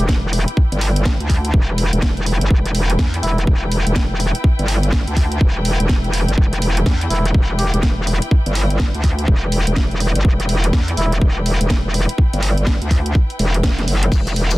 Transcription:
Already playing: E4 B4 G5
0.00 E1
0.09 kick, snare
0.23 E1
0.33 open hi-hat
0.48 closed hi-hat
0.57 kick
0.72 G1, closed hi-hat
0.81 open hi-hat
0.96 closed hi-hat
1.05 kick, snare
1.20 D2, closed hi-hat
1.30 kick, open hi-hat
1.45 closed hi-hat
1.54 E1, kick
1.78 open hi-hat
1.93 E1, closed hi-hat
2.02 kick, snare
2.17 E1, closed hi-hat
2.26 open hi-hat
2.41 G1, closed hi-hat
2.51 E1, kick
2.65 closed hi-hat
2.75 E1, open hi-hat
2.90 closed hi-hat
2.99 E2, kick, snare
3.14 closed hi-hat
3.23 E1 E4, open hi-hat
3.38 closed hi-hat
3.47 E1, kick
3.72 open hi-hat
3.87 E1, closed hi-hat
3.96 kick, snare
4.11 E1
4.20 open hi-hat
4.35 closed hi-hat
4.44 kick
4.59 G1, closed hi-hat
4.68 open hi-hat
4.83 closed hi-hat
4.92 kick, snare
5.07 D2, closed hi-hat
5.17 kick, open hi-hat
5.32 closed hi-hat
5.41 E1, kick
5.65 open hi-hat
5.80 E1, closed hi-hat
5.89 kick, snare
6.04 closed hi-hat
6.13 open hi-hat
6.28 G1, closed hi-hat
6.38 E1, kick
6.53 closed hi-hat
6.62 E1, open hi-hat
6.77 closed hi-hat
6.86 E2, kick, snare
7.01 closed hi-hat
7.10 E1 E4, open hi-hat
7.25 closed hi-hat
7.34 E1, kick
7.59 G4, open hi-hat
7.74 E1 G4, closed hi-hat
7.83 kick, snare
7.98 E1
8.07 open hi-hat
8.22 closed hi-hat
8.31 kick
8.46 G1, closed hi-hat
8.55 open hi-hat
8.70 closed hi-hat
8.80 kick, snare
8.94 D2, closed hi-hat
9.04 kick, open hi-hat
9.19 closed hi-hat
9.28 E1, kick
9.52 open hi-hat
9.67 E1, closed hi-hat
9.76 kick, snare
9.91 E1, closed hi-hat
10.00 open hi-hat
10.15 G1, closed hi-hat
10.25 E1, kick
10.40 closed hi-hat
10.49 E1, open hi-hat
10.64 closed hi-hat
10.73 E2, kick, snare
10.88 closed hi-hat
10.97 E1 E4, open hi-hat
11.12 closed hi-hat
11.21 E1, kick
11.46 open hi-hat
11.61 E1, closed hi-hat
11.70 kick, snare
11.85 E1
11.94 open hi-hat
12.09 closed hi-hat
12.18 kick
12.33 G1, closed hi-hat
12.43 open hi-hat
12.57 closed hi-hat
12.67 kick, snare
12.82 D2, closed hi-hat
12.91 kick, open hi-hat
13.06 closed hi-hat
13.15 kick
13.30 closed hi-hat
13.39 E1, open hi-hat
13.54 closed hi-hat
13.63 kick, snare
13.78 snare, closed hi-hat
13.88 F#1, open hi-hat
14.03 closed hi-hat
14.12 E1, kick, crash, shekere
14.27 closed hi-hat, shekere
14.36 E1, open hi-hat
14.51 closed hi-hat, shekere

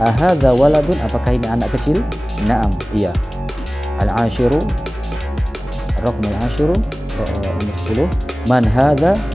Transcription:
Already playing: C#4 G#4 C#5 F5, swell
0.06 snare, closed hi-hat
0.15 kick, snare
0.23 open hi-hat
0.29 snare
0.40 F#1 F#4 C#5 G#5 A5, kick, closed hi-hat, crash
0.49 closed hi-hat
0.58 closed hi-hat
0.75 snare, closed hi-hat
0.83 snare, closed hi-hat
0.92 C#2, open hi-hat
1.09 closed hi-hat
1.26 kick, closed hi-hat
1.35 closed hi-hat
1.43 snare, closed hi-hat
1.60 open hi-hat
1.78 G#1, closed hi-hat
1.86 closed hi-hat
1.95 A1, closed hi-hat
2.12 snare, closed hi-hat
2.21 closed hi-hat
2.29 open hi-hat
2.38 snare
2.46 G#1, closed hi-hat
2.63 kick, closed hi-hat
2.72 closed hi-hat
2.81 snare, closed hi-hat
2.98 open hi-hat
3.15 F#1, kick, closed hi-hat
3.23 closed hi-hat
3.32 closed hi-hat
3.49 snare, closed hi-hat
3.58 snare, closed hi-hat
3.66 C#2, open hi-hat
3.83 closed hi-hat
4.00 kick, closed hi-hat
4.09 closed hi-hat
4.18 snare, closed hi-hat
4.35 open hi-hat
4.52 G#1, closed hi-hat
4.60 closed hi-hat
4.69 A1, kick, closed hi-hat
4.78 closed hi-hat
4.86 snare, closed hi-hat
4.95 closed hi-hat
5.03 open hi-hat
5.12 snare
5.21 C#2, closed hi-hat
5.38 kick, closed hi-hat
5.46 closed hi-hat
5.55 F#1, snare, closed hi-hat
5.72 open hi-hat
5.89 C#2 C#4 G#4 F5, kick, closed hi-hat
5.98 closed hi-hat
6.06 closed hi-hat
6.23 snare, closed hi-hat
6.32 snare, closed hi-hat
6.40 G#1, open hi-hat
6.58 closed hi-hat
6.75 kick, closed hi-hat
6.83 closed hi-hat
6.92 snare, closed hi-hat
7.09 open hi-hat
7.26 D2, closed hi-hat
7.35 closed hi-hat
7.43 F2, closed hi-hat
7.60 snare, closed hi-hat
7.69 closed hi-hat
7.78 open hi-hat
7.86 snare
7.95 D2, closed hi-hat
8.12 kick, closed hi-hat
8.21 closed hi-hat
8.29 snare, closed hi-hat
8.46 open hi-hat
8.63 C#2, kick, closed hi-hat
8.72 closed hi-hat
8.81 closed hi-hat
8.98 snare, closed hi-hat
9.06 snare, closed hi-hat
9.15 G#1, open hi-hat

